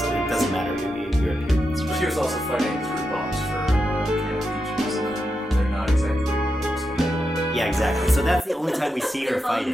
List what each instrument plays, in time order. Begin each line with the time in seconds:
Already playing: fingered electric bass A#1, tine electric piano A#2 A#3 D4 F4 G#4 D5, horn section G#3 D4 F4, alto saxophone F4, tonewheel organ A#4 F5 G#5 D6
0.04 closed hi-hat
0.39 tine electric piano A#3 D4 F4 G#4 F5, snare, closed hi-hat
0.78 closed hi-hat
1.12 fingered electric bass D2, kick, closed hi-hat
1.47 fingered electric bass D#2, tine electric piano D#3 A3 C#4 D#4 F#4 C#5, tonewheel organ F#4 D#5 F#5 C#6, kick, closed hi-hat
1.87 alto saxophone F#4, horn section F#4, closed hi-hat
2.23 alto saxophone G#4, closed hi-hat
2.28 horn section G#4
2.58 tine electric piano A3 C#4 D#4 F#4 B4, alto saxophone F#4, snare, closed hi-hat
2.62 horn section A3 C#4 F#4
2.97 closed hi-hat
3.32 fingered electric bass G1, closed hi-hat
3.67 fingered electric bass G#1, tine electric piano G#2 G#3 A3 D#4 F#4 A4, tonewheel organ G#5 C6, kick, closed hi-hat
3.71 horn section C4 D#4 G#4, alto saxophone G#4
3.76 tine electric piano C5
4.05 horn section A4, alto saxophone A4, closed hi-hat
4.41 horn section F#4, alto saxophone F#4, closed hi-hat
4.77 tine electric piano G#3 A3 D#4 F#4 D#5, horn section C4 A4, alto saxophone A4, snare, closed hi-hat
4.81 horn section F#4
5.16 closed hi-hat
5.51 fingered electric bass C2, kick, closed hi-hat
5.86 fingered electric bass C#2, tine electric piano C#3 B3 D#4 E4 G#4 C5, tonewheel organ B4 C#5 D#5 C#6, kick, closed hi-hat
5.94 tine electric piano C#5
6.26 horn section G#4, alto saxophone G#4, closed hi-hat
6.62 horn section G#4, alto saxophone G#4, closed hi-hat
6.95 fingered electric bass E2, tine electric piano E3 B3 D4 E4 G#4 C#5, horn section D4 B4 G#5, tonewheel organ B4 E5 G#5 D6, snare, closed hi-hat
7.01 alto saxophone B4, tine electric piano D5
7.34 horn section B4, alto saxophone B4, closed hi-hat
7.71 fingered electric bass C2, horn section E4 F#4 A4, alto saxophone A4, closed hi-hat
8.06 fingered electric bass C#2, tine electric piano C#3 B3 E4 F#4 A4 C#5, tonewheel organ F#5 A5 C#6, kick, closed hi-hat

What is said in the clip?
strong It doesn't matter your, your appearance. Right? She was also fighting through bums for a can of peaches. Uh, they're not exactly the most energetic. yeah, exactly. So that's the only time we see her fighting.